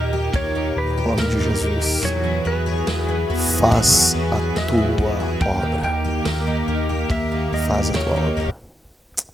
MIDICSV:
0, 0, Header, 1, 7, 480
1, 0, Start_track
1, 0, Tempo, 845070
1, 1153, Time_signature, 4, 2, 24, 8
1, 4838, End_track
2, 0, Start_track
2, 0, Title_t, "Electric slide guitar"
2, 0, Program_c, 0, 29
2, 0, Note_on_c, 0, 75, 112
2, 200, Note_off_c, 0, 75, 0
2, 202, Note_on_c, 0, 73, 97
2, 443, Note_on_c, 0, 71, 92
2, 444, Note_off_c, 0, 73, 0
2, 677, Note_off_c, 0, 71, 0
2, 679, Note_on_c, 0, 70, 90
2, 1164, Note_on_c, 0, 73, 93
2, 1170, Note_off_c, 0, 70, 0
2, 1382, Note_off_c, 0, 73, 0
2, 1404, Note_on_c, 0, 71, 82
2, 2000, Note_off_c, 0, 71, 0
2, 2000, Note_on_c, 0, 70, 82
2, 2336, Note_off_c, 0, 70, 0
2, 2602, Note_on_c, 0, 76, 88
2, 3077, Note_on_c, 0, 79, 111
2, 3092, Note_off_c, 0, 76, 0
2, 3298, Note_off_c, 0, 79, 0
2, 3318, Note_on_c, 0, 79, 112
2, 4040, Note_on_c, 0, 76, 96
2, 4057, Note_off_c, 0, 79, 0
2, 4260, Note_off_c, 0, 76, 0
2, 4283, Note_on_c, 0, 75, 86
2, 4520, Note_off_c, 0, 75, 0
2, 4522, Note_on_c, 0, 73, 86
2, 4838, Note_off_c, 0, 73, 0
2, 4838, End_track
3, 0, Start_track
3, 0, Title_t, "Clean electric guitar"
3, 0, Program_c, 1, 27
3, 0, Note_on_c, 1, 63, 46
3, 0, Note_on_c, 1, 67, 55
3, 0, Note_on_c, 1, 70, 60
3, 185, Note_on_c, 1, 58, 57
3, 189, Note_off_c, 1, 70, 0
3, 190, Note_off_c, 1, 63, 0
3, 197, Note_off_c, 1, 67, 0
3, 197, Note_on_c, 1, 63, 64
3, 205, Note_on_c, 1, 67, 69
3, 215, Note_on_c, 1, 70, 68
3, 429, Note_off_c, 1, 58, 0
3, 433, Note_off_c, 1, 67, 0
3, 435, Note_off_c, 1, 63, 0
3, 440, Note_on_c, 1, 67, 45
3, 444, Note_off_c, 1, 70, 0
3, 452, Note_on_c, 1, 63, 41
3, 667, Note_on_c, 1, 51, 79
3, 669, Note_off_c, 1, 63, 0
3, 672, Note_on_c, 1, 58, 81
3, 675, Note_off_c, 1, 67, 0
3, 676, Note_on_c, 1, 63, 86
3, 682, Note_on_c, 1, 67, 90
3, 686, Note_on_c, 1, 70, 93
3, 898, Note_off_c, 1, 70, 0
3, 905, Note_on_c, 1, 70, 52
3, 910, Note_off_c, 1, 51, 0
3, 913, Note_off_c, 1, 58, 0
3, 914, Note_off_c, 1, 67, 0
3, 915, Note_off_c, 1, 63, 0
3, 920, Note_on_c, 1, 67, 48
3, 933, Note_on_c, 1, 63, 44
3, 1147, Note_on_c, 1, 52, 79
3, 1149, Note_off_c, 1, 70, 0
3, 1153, Note_on_c, 1, 54, 80
3, 1156, Note_off_c, 1, 63, 0
3, 1157, Note_off_c, 1, 67, 0
3, 1158, Note_on_c, 1, 59, 84
3, 1163, Note_on_c, 1, 66, 94
3, 1167, Note_on_c, 1, 68, 85
3, 1379, Note_off_c, 1, 68, 0
3, 1386, Note_on_c, 1, 68, 58
3, 1390, Note_off_c, 1, 52, 0
3, 1393, Note_off_c, 1, 54, 0
3, 1394, Note_off_c, 1, 66, 0
3, 1396, Note_off_c, 1, 59, 0
3, 1401, Note_on_c, 1, 66, 49
3, 1414, Note_on_c, 1, 59, 43
3, 1627, Note_on_c, 1, 52, 72
3, 1629, Note_off_c, 1, 68, 0
3, 1631, Note_off_c, 1, 59, 0
3, 1634, Note_on_c, 1, 54, 78
3, 1636, Note_off_c, 1, 66, 0
3, 1638, Note_on_c, 1, 59, 78
3, 1643, Note_on_c, 1, 66, 80
3, 1647, Note_on_c, 1, 68, 83
3, 1858, Note_off_c, 1, 68, 0
3, 1865, Note_on_c, 1, 68, 56
3, 1870, Note_off_c, 1, 52, 0
3, 1873, Note_off_c, 1, 54, 0
3, 1874, Note_off_c, 1, 66, 0
3, 1875, Note_off_c, 1, 59, 0
3, 1881, Note_on_c, 1, 66, 52
3, 1894, Note_on_c, 1, 59, 47
3, 2107, Note_on_c, 1, 54, 73
3, 2109, Note_off_c, 1, 68, 0
3, 2112, Note_off_c, 1, 59, 0
3, 2117, Note_off_c, 1, 66, 0
3, 2119, Note_on_c, 1, 59, 72
3, 2127, Note_on_c, 1, 66, 77
3, 2135, Note_on_c, 1, 68, 78
3, 2339, Note_off_c, 1, 68, 0
3, 2346, Note_on_c, 1, 68, 59
3, 2350, Note_off_c, 1, 54, 0
3, 2355, Note_off_c, 1, 66, 0
3, 2356, Note_off_c, 1, 59, 0
3, 2362, Note_on_c, 1, 66, 57
3, 2375, Note_on_c, 1, 59, 51
3, 2588, Note_on_c, 1, 52, 90
3, 2589, Note_off_c, 1, 68, 0
3, 2592, Note_off_c, 1, 59, 0
3, 2593, Note_on_c, 1, 54, 80
3, 2597, Note_off_c, 1, 66, 0
3, 2598, Note_on_c, 1, 59, 87
3, 2603, Note_on_c, 1, 66, 91
3, 2607, Note_on_c, 1, 68, 91
3, 2819, Note_off_c, 1, 68, 0
3, 2826, Note_on_c, 1, 68, 51
3, 2830, Note_off_c, 1, 52, 0
3, 2833, Note_off_c, 1, 54, 0
3, 2835, Note_off_c, 1, 66, 0
3, 2836, Note_off_c, 1, 59, 0
3, 2842, Note_on_c, 1, 66, 49
3, 2854, Note_on_c, 1, 59, 45
3, 3067, Note_on_c, 1, 51, 77
3, 3069, Note_off_c, 1, 68, 0
3, 3073, Note_on_c, 1, 58, 82
3, 3077, Note_off_c, 1, 59, 0
3, 3077, Note_off_c, 1, 66, 0
3, 3079, Note_on_c, 1, 63, 83
3, 3082, Note_on_c, 1, 67, 90
3, 3087, Note_on_c, 1, 70, 81
3, 3296, Note_off_c, 1, 70, 0
3, 3303, Note_on_c, 1, 70, 57
3, 3310, Note_off_c, 1, 51, 0
3, 3313, Note_off_c, 1, 58, 0
3, 3313, Note_off_c, 1, 67, 0
3, 3316, Note_off_c, 1, 63, 0
3, 3320, Note_on_c, 1, 67, 46
3, 3332, Note_on_c, 1, 63, 40
3, 3547, Note_on_c, 1, 51, 78
3, 3548, Note_off_c, 1, 70, 0
3, 3552, Note_off_c, 1, 63, 0
3, 3552, Note_on_c, 1, 58, 83
3, 3555, Note_off_c, 1, 67, 0
3, 3558, Note_on_c, 1, 63, 76
3, 3562, Note_on_c, 1, 67, 89
3, 3566, Note_on_c, 1, 70, 79
3, 3779, Note_off_c, 1, 70, 0
3, 3786, Note_on_c, 1, 70, 56
3, 3790, Note_off_c, 1, 51, 0
3, 3793, Note_off_c, 1, 58, 0
3, 3795, Note_off_c, 1, 67, 0
3, 3796, Note_off_c, 1, 63, 0
3, 3802, Note_on_c, 1, 67, 52
3, 3815, Note_on_c, 1, 63, 49
3, 4027, Note_on_c, 1, 58, 72
3, 4029, Note_off_c, 1, 70, 0
3, 4037, Note_off_c, 1, 67, 0
3, 4044, Note_off_c, 1, 63, 0
3, 4048, Note_on_c, 1, 67, 70
3, 4056, Note_on_c, 1, 70, 68
3, 4258, Note_off_c, 1, 70, 0
3, 4265, Note_on_c, 1, 70, 52
3, 4270, Note_off_c, 1, 58, 0
3, 4273, Note_off_c, 1, 67, 0
3, 4280, Note_on_c, 1, 67, 44
3, 4293, Note_on_c, 1, 63, 41
3, 4509, Note_off_c, 1, 70, 0
3, 4509, Note_on_c, 1, 51, 91
3, 4513, Note_off_c, 1, 63, 0
3, 4514, Note_on_c, 1, 58, 88
3, 4516, Note_off_c, 1, 67, 0
3, 4519, Note_on_c, 1, 63, 88
3, 4525, Note_on_c, 1, 67, 91
3, 4529, Note_on_c, 1, 70, 97
3, 4738, Note_off_c, 1, 70, 0
3, 4744, Note_on_c, 1, 70, 52
3, 4751, Note_off_c, 1, 51, 0
3, 4753, Note_off_c, 1, 67, 0
3, 4754, Note_off_c, 1, 58, 0
3, 4756, Note_off_c, 1, 63, 0
3, 4760, Note_on_c, 1, 67, 46
3, 4773, Note_on_c, 1, 63, 41
3, 4838, Note_off_c, 1, 63, 0
3, 4838, Note_off_c, 1, 67, 0
3, 4838, Note_off_c, 1, 70, 0
3, 4838, End_track
4, 0, Start_track
4, 0, Title_t, "Analog synth pad"
4, 0, Program_c, 2, 89
4, 0, Note_on_c, 2, 46, 87
4, 0, Note_on_c, 2, 63, 76
4, 0, Note_on_c, 2, 67, 92
4, 1135, Note_off_c, 2, 63, 0
4, 1135, Note_off_c, 2, 67, 0
4, 1136, Note_off_c, 2, 46, 0
4, 1153, Note_on_c, 2, 71, 91
4, 1154, Note_on_c, 2, 66, 76
4, 1154, Note_on_c, 2, 68, 80
4, 1155, Note_on_c, 2, 52, 82
4, 1155, Note_on_c, 2, 64, 70
4, 3054, Note_off_c, 2, 66, 0
4, 3054, Note_off_c, 2, 68, 0
4, 3054, Note_off_c, 2, 71, 0
4, 3055, Note_off_c, 2, 52, 0
4, 3055, Note_off_c, 2, 64, 0
4, 3070, Note_on_c, 2, 51, 70
4, 3070, Note_on_c, 2, 58, 87
4, 3071, Note_on_c, 2, 67, 89
4, 4838, Note_off_c, 2, 51, 0
4, 4838, Note_off_c, 2, 58, 0
4, 4838, Note_off_c, 2, 67, 0
4, 4838, End_track
5, 0, Start_track
5, 0, Title_t, "Twelve-string acoustic guitar"
5, 0, Program_c, 3, 25
5, 0, Note_on_c, 3, 58, 63
5, 0, Note_on_c, 3, 63, 57
5, 0, Note_on_c, 3, 67, 66
5, 66, Note_off_c, 3, 67, 0
5, 73, Note_on_c, 3, 67, 66
5, 187, Note_off_c, 3, 58, 0
5, 194, Note_on_c, 3, 58, 82
5, 307, Note_off_c, 3, 63, 0
5, 314, Note_on_c, 3, 63, 61
5, 433, Note_off_c, 3, 58, 0
5, 547, Note_off_c, 3, 67, 0
5, 554, Note_on_c, 3, 67, 64
5, 673, Note_on_c, 3, 58, 58
5, 786, Note_off_c, 3, 63, 0
5, 793, Note_on_c, 3, 63, 55
5, 905, Note_off_c, 3, 58, 0
5, 911, Note_on_c, 3, 58, 67
5, 1025, Note_off_c, 3, 67, 0
5, 1032, Note_on_c, 3, 67, 69
5, 1151, Note_on_c, 3, 54, 81
5, 1200, Note_off_c, 3, 58, 0
5, 1200, Note_off_c, 3, 67, 0
5, 1201, Note_off_c, 3, 63, 0
5, 1271, Note_on_c, 3, 64, 54
5, 1391, Note_on_c, 3, 59, 66
5, 1512, Note_on_c, 3, 68, 65
5, 1625, Note_off_c, 3, 59, 0
5, 1632, Note_on_c, 3, 59, 60
5, 1745, Note_off_c, 3, 64, 0
5, 1752, Note_on_c, 3, 64, 56
5, 1866, Note_off_c, 3, 59, 0
5, 1873, Note_on_c, 3, 59, 68
5, 1986, Note_off_c, 3, 68, 0
5, 1993, Note_on_c, 3, 68, 63
5, 2105, Note_off_c, 3, 54, 0
5, 2112, Note_on_c, 3, 54, 85
5, 2225, Note_off_c, 3, 64, 0
5, 2231, Note_on_c, 3, 64, 58
5, 2344, Note_off_c, 3, 59, 0
5, 2351, Note_on_c, 3, 59, 66
5, 2466, Note_off_c, 3, 68, 0
5, 2472, Note_on_c, 3, 68, 61
5, 2585, Note_off_c, 3, 59, 0
5, 2592, Note_on_c, 3, 59, 62
5, 2705, Note_off_c, 3, 64, 0
5, 2712, Note_on_c, 3, 64, 61
5, 2825, Note_off_c, 3, 59, 0
5, 2832, Note_on_c, 3, 59, 63
5, 2946, Note_off_c, 3, 68, 0
5, 2953, Note_on_c, 3, 68, 73
5, 3071, Note_off_c, 3, 59, 0
5, 3074, Note_on_c, 3, 58, 82
5, 3120, Note_off_c, 3, 54, 0
5, 3120, Note_off_c, 3, 64, 0
5, 3121, Note_off_c, 3, 68, 0
5, 3194, Note_on_c, 3, 63, 58
5, 3306, Note_off_c, 3, 58, 0
5, 3313, Note_on_c, 3, 58, 66
5, 3434, Note_on_c, 3, 67, 72
5, 3548, Note_off_c, 3, 58, 0
5, 3554, Note_on_c, 3, 58, 67
5, 3667, Note_off_c, 3, 63, 0
5, 3674, Note_on_c, 3, 63, 61
5, 3787, Note_off_c, 3, 58, 0
5, 3794, Note_on_c, 3, 58, 62
5, 3908, Note_off_c, 3, 67, 0
5, 3915, Note_on_c, 3, 67, 62
5, 4027, Note_off_c, 3, 58, 0
5, 4034, Note_on_c, 3, 58, 85
5, 4148, Note_off_c, 3, 63, 0
5, 4155, Note_on_c, 3, 63, 62
5, 4269, Note_off_c, 3, 58, 0
5, 4276, Note_on_c, 3, 58, 62
5, 4390, Note_off_c, 3, 67, 0
5, 4397, Note_on_c, 3, 67, 60
5, 4509, Note_off_c, 3, 58, 0
5, 4516, Note_on_c, 3, 58, 65
5, 4628, Note_off_c, 3, 63, 0
5, 4635, Note_on_c, 3, 63, 58
5, 4746, Note_off_c, 3, 58, 0
5, 4753, Note_on_c, 3, 58, 68
5, 4838, Note_off_c, 3, 58, 0
5, 4838, Note_off_c, 3, 63, 0
5, 4838, Note_off_c, 3, 67, 0
5, 4838, End_track
6, 0, Start_track
6, 0, Title_t, "Analog synth bass"
6, 0, Program_c, 4, 38
6, 0, Note_on_c, 4, 39, 93
6, 163, Note_off_c, 4, 39, 0
6, 190, Note_on_c, 4, 39, 94
6, 403, Note_off_c, 4, 39, 0
6, 431, Note_on_c, 4, 39, 107
6, 643, Note_off_c, 4, 39, 0
6, 671, Note_on_c, 4, 39, 104
6, 883, Note_off_c, 4, 39, 0
6, 911, Note_on_c, 4, 39, 94
6, 1123, Note_off_c, 4, 39, 0
6, 1151, Note_on_c, 4, 40, 114
6, 1363, Note_off_c, 4, 40, 0
6, 1393, Note_on_c, 4, 40, 104
6, 1604, Note_off_c, 4, 40, 0
6, 1631, Note_on_c, 4, 40, 98
6, 1843, Note_off_c, 4, 40, 0
6, 1871, Note_on_c, 4, 40, 99
6, 2083, Note_off_c, 4, 40, 0
6, 2110, Note_on_c, 4, 40, 105
6, 2322, Note_off_c, 4, 40, 0
6, 2352, Note_on_c, 4, 40, 102
6, 2564, Note_off_c, 4, 40, 0
6, 2591, Note_on_c, 4, 40, 99
6, 2803, Note_off_c, 4, 40, 0
6, 2830, Note_on_c, 4, 40, 100
6, 3042, Note_off_c, 4, 40, 0
6, 3072, Note_on_c, 4, 39, 113
6, 3284, Note_off_c, 4, 39, 0
6, 3312, Note_on_c, 4, 39, 96
6, 3524, Note_off_c, 4, 39, 0
6, 3552, Note_on_c, 4, 39, 100
6, 3764, Note_off_c, 4, 39, 0
6, 3791, Note_on_c, 4, 39, 95
6, 4003, Note_off_c, 4, 39, 0
6, 4030, Note_on_c, 4, 39, 108
6, 4243, Note_off_c, 4, 39, 0
6, 4269, Note_on_c, 4, 39, 98
6, 4482, Note_off_c, 4, 39, 0
6, 4508, Note_on_c, 4, 39, 108
6, 4721, Note_off_c, 4, 39, 0
6, 4749, Note_on_c, 4, 39, 90
6, 4838, Note_off_c, 4, 39, 0
6, 4838, End_track
7, 0, Start_track
7, 0, Title_t, "Drums"
7, 190, Note_on_c, 9, 36, 92
7, 192, Note_on_c, 9, 51, 56
7, 247, Note_off_c, 9, 36, 0
7, 249, Note_off_c, 9, 51, 0
7, 668, Note_on_c, 9, 54, 69
7, 670, Note_on_c, 9, 38, 104
7, 672, Note_on_c, 9, 51, 64
7, 725, Note_off_c, 9, 54, 0
7, 727, Note_off_c, 9, 38, 0
7, 729, Note_off_c, 9, 51, 0
7, 1151, Note_on_c, 9, 51, 60
7, 1207, Note_off_c, 9, 51, 0
7, 1630, Note_on_c, 9, 54, 63
7, 1631, Note_on_c, 9, 38, 108
7, 1631, Note_on_c, 9, 51, 58
7, 1687, Note_off_c, 9, 54, 0
7, 1688, Note_off_c, 9, 38, 0
7, 1688, Note_off_c, 9, 51, 0
7, 2110, Note_on_c, 9, 36, 99
7, 2112, Note_on_c, 9, 51, 57
7, 2167, Note_off_c, 9, 36, 0
7, 2169, Note_off_c, 9, 51, 0
7, 2591, Note_on_c, 9, 54, 68
7, 2592, Note_on_c, 9, 38, 106
7, 2595, Note_on_c, 9, 51, 63
7, 2647, Note_off_c, 9, 54, 0
7, 2649, Note_off_c, 9, 38, 0
7, 2651, Note_off_c, 9, 51, 0
7, 2830, Note_on_c, 9, 36, 100
7, 2887, Note_off_c, 9, 36, 0
7, 3071, Note_on_c, 9, 51, 56
7, 3072, Note_on_c, 9, 36, 123
7, 3128, Note_off_c, 9, 51, 0
7, 3129, Note_off_c, 9, 36, 0
7, 3552, Note_on_c, 9, 54, 67
7, 3553, Note_on_c, 9, 38, 105
7, 3553, Note_on_c, 9, 51, 60
7, 3609, Note_off_c, 9, 54, 0
7, 3610, Note_off_c, 9, 38, 0
7, 3610, Note_off_c, 9, 51, 0
7, 4031, Note_on_c, 9, 36, 104
7, 4034, Note_on_c, 9, 51, 61
7, 4088, Note_off_c, 9, 36, 0
7, 4091, Note_off_c, 9, 51, 0
7, 4510, Note_on_c, 9, 54, 60
7, 4512, Note_on_c, 9, 38, 108
7, 4514, Note_on_c, 9, 51, 66
7, 4567, Note_off_c, 9, 54, 0
7, 4568, Note_off_c, 9, 38, 0
7, 4571, Note_off_c, 9, 51, 0
7, 4838, End_track
0, 0, End_of_file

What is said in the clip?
No nome de Jesus, faz a tua obra. Faz a tua obra.